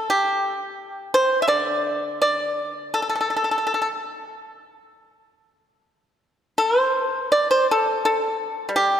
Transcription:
pipa
0.10 G4
1.14 C5
1.42 E5
1.48 D3 D5
2.22 D5
2.94 A4
3.02 A4
3.09 A4
3.15 A4
3.21 A4
3.30 A4
3.36 A4
3.44 A4
3.51 A4
3.58 A4
3.67 A4
3.74 A4
3.82 A4
6.58 A4
6.80 C5
7.32 D5
7.51 C5
7.71 A4
8.05 A4
8.69 G3
8.76 G4

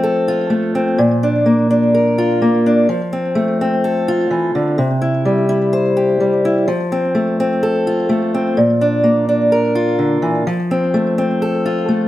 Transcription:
steel-string acoustic guitar
Already playing: F3 A3 C4
0.03 A4
0.28 F4
0.50 A3
0.75 C4
0.98 A#2
1.23 D4
1.46 A#3
1.70 D4
1.94 A#4
2.18 F4
2.42 A#3
2.66 D4
2.89 F3
3.13 C4
3.35 A3
3.61 C4
3.84 A4
4.08 F4
4.31 E3
4.55 D3
4.78 C3
5.02 E4
5.25 G3
5.49 E4
5.73 C5
5.97 G4
6.20 G3
6.45 E4
6.68 F3
6.92 C4
7.15 A3
7.40 C4
7.63 A4
7.87 F4
8.09 A3
8.34 C4
8.57 A#2
8.81 D4
9.04 A#3
9.29 D4
9.52 A#4
9.75 F4
9.99 D3
10.22 E3
10.47 F3
10.71 C4
10.94 A3
11.18 C4
11.42 A4
11.66 F4
11.89 A3

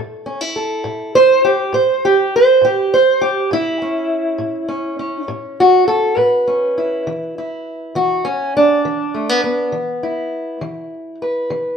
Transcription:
steel-string acoustic guitar
Already playing: A2
0.26 C#4
0.41 E4
0.56 A4
0.84 A2
1.15 C5
1.45 G4
1.73 A2 C5
2.05 G4
2.36 C5
2.61 A2 G4
2.94 C5
3.21 G4
3.51 A2 E4
3.82 C#4
4.38 A2
4.68 C#4
4.99 C#4
5.28 A2
5.60 F#4
5.88 A4
6.17 A2 B4
6.47 C#4
6.78 E4
7.07 E3
7.38 E4
7.95 E3 F#4
8.25 C#4
8.57 D4
8.85 E3
9.14 A3
9.29 B3
9.44 B3
9.72 E3
10.03 E4
10.61 E3
11.22 B4
11.50 E3

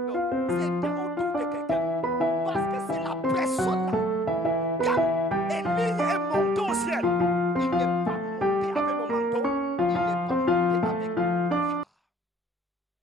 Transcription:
grand piano
0.14 F4 F5
0.32 C4 C5
0.48 F3 F4
0.83 D4 D5
1.17 F4 F5
1.34 D4 D5
1.69 E3 E4 E5
2.03 B3 B4 B5
2.20 E3 E4 E5
2.55 G3 G4 G5
2.89 E3 E4 E5
3.24 C4 C5 C6
3.58 F#3 F#4 F#5
3.93 A3 A4 A5
4.27 E3 E4 E5
4.45 E3 E4 E5
4.79 B3 B4 B5
4.97 E3 E4 E5
5.31 G3 G4 G5
5.65 F3 F4 F5
5.99 D4 D5 D6
6.34 G3 G4 G5
6.68 A#3 A#4 A#5
7.03 F3 F4 F5
7.20 F3 F4 F5
7.55 C4 C5 C6
7.72 F3 F4 F5
8.06 A3 A4 A5
8.41 G3 G4 G5
8.75 D4 D5 D6
9.09 A#3 A#4 A#5
9.44 C#4 C#5 C#6
9.78 F3 F4 F5
9.95 F3 F4 F5
10.30 C4 C5 C6
10.47 F3 F4 F5
10.83 A3 A4 A5
11.17 F3 F4 F5
11.51 D4 D5 D6

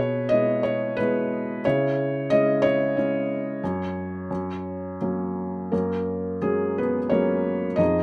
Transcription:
felt piano
Already playing: B2 G#4 B4 C#5
0.29 G#3 B3 E4 D#5
0.63 C#5
0.97 G#3 B3 E4 B4
1.65 C#3 E4 C#5
2.30 G#3 C#4 E4 D#5
2.62 E4 C#5
2.96 G#3 C#4 E4
3.64 F#2
4.31 F#2
5.01 F#3 A#3 C#4
5.72 F#2 A#3 C#4 A#4
6.42 F#3 G#3 C#4 G#4
6.78 B3 B4
7.09 F#3 G#3 A#3 C#4 A#4 C#5
7.76 F2 D#4 G#4 D#5

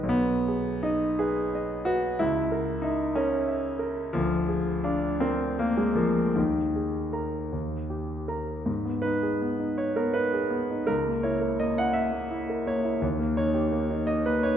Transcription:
grand piano
Already playing: B1 D#3 G#4 B4 D#5
0.03 B1
0.09 B3
0.48 G#4
0.83 D#4 D#5
1.19 G#4 B4
1.55 D#5
1.85 F#4 B4
2.19 C#2 E4
2.52 A#4
2.82 D#4 E5
3.15 C#4 A#4
3.48 E5
3.79 A#4
4.13 D2 F3
4.48 G#4
4.84 D4 F5
5.20 C4 A#4
5.59 A#3 F5
5.77 G#3
5.95 F3 A#4
6.36 D#2 D#3
6.76 G#4
7.13 A#4 A#5
7.52 D#2
7.90 G4
8.28 A#4 A#5
8.66 G#2
8.85 B3
9.02 D#4 B4
9.23 G#4
9.42 B3
9.59 D#4
9.78 C#5
9.96 B3 A#4
10.14 D#4 B4
10.33 G#4
10.50 B3
10.71 D#4
10.87 C#2 A#4
11.07 A#3
11.23 E4 C#5
11.41 A#4
11.60 A#3 D#5
11.78 E4 F#5
11.93 E5
12.13 A#3
12.30 E4
12.49 A#4
12.67 A#3 C#5
12.84 E4
13.02 D#2
13.19 A#3
13.37 D#4 C#5
13.54 G4
13.72 A#3
13.90 D#4
14.07 D#5
14.25 A#3 B4
14.43 D#4 C#5

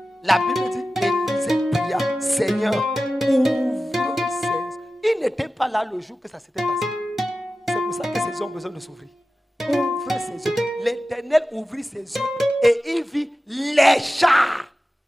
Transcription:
oud
Already playing: F#4
0.31 F4
0.56 F#4
0.96 F#4
1.02 F4
1.28 C#4
1.49 D#4
1.75 F4
2.00 C#4
2.48 G#3
2.72 C4
2.96 C#4
3.21 C#4
3.45 D#4
3.94 F4
4.17 F4
4.43 F4
6.58 F4
6.82 G#4
7.18 F#4
7.68 F4
8.04 D#4
8.15 F4
9.60 D#4
9.73 F4
10.10 F#4
10.46 G#4
10.57 A#4
12.15 C5
12.40 C#5
12.64 C5

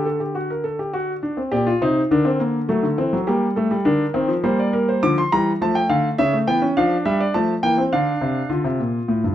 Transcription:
grand piano
Already playing: D3
0.05 A4
0.20 G4
0.35 F#4
0.50 A#4
0.64 A4
0.79 G4
0.93 F#4
1.23 D4
1.37 C4
1.52 A#2 G4 D5
1.67 F4
1.81 C3 D#4 C5
2.11 D3 D4 A#4
2.25 C4
2.40 A#3
2.69 F#3 A3 A4
2.83 D3
2.98 E3 C4
3.13 F#3
3.27 G3 A#3 G4
3.56 A3 A4
3.71 G3
3.85 D3 D4 A#4
4.14 D#3 C4
4.28 F3
4.44 G3 A#3 C5
4.59 D5
4.73 A#4
4.89 C5
5.03 D3 F3 D6
5.18 C6
5.32 E3 G3 A#5
5.61 F3 A3 A5
5.75 G5
5.89 D3 F5
6.18 C#3 C#4 E5
6.33 A3
6.47 E3 B3 G5
6.62 C#4
6.77 F3 D4 F5
7.05 G3 E5
7.20 D5
7.34 F3 A3 A5
7.63 E3 A#3 G5
7.78 C4
7.93 D3 D4 F5
8.21 C3
8.49 D3 F4
8.64 C3
8.79 A#2
9.08 A2
9.24 G2

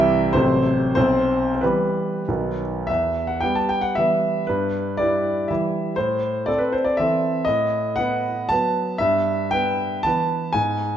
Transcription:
grand piano
Already playing: C2 C3 E3 G3 E4 G4 E5 G5
0.33 A1 C3 F#3 C4 C5
0.37 A3
0.95 B1 C4 C5
1.55 C5
1.61 E3 G3 B3 B4
2.28 B1 D#3 F#3 B3
2.87 E2 E5
3.27 F#5
3.41 G3 B3 G5
3.55 A5
3.69 G5
3.81 F#5
3.95 E3 G3 B3 E5
4.47 G2 B4
4.97 G3 E4 D5
5.48 E3 G3 E4 E5
5.96 A2 C5
6.46 C4 A4 D5
6.58 B4
6.72 C5
6.85 D5
6.97 E3 C4 A4 E5
7.45 A2 D#5
7.96 B3 B4 F#5
8.49 F#3 B3 B4 A5
8.98 G2 E5
9.51 B3 B4 G5
10.03 E3 B3 B4 A5
10.53 G#2 G#5

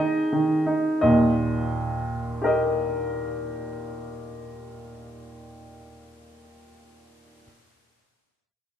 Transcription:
grand piano
Already playing: G#4 D#5
0.00 D#4
0.32 D#3
0.66 D#4
1.01 D#2 A#2 D#5
2.42 G4 A#4
2.46 D#5

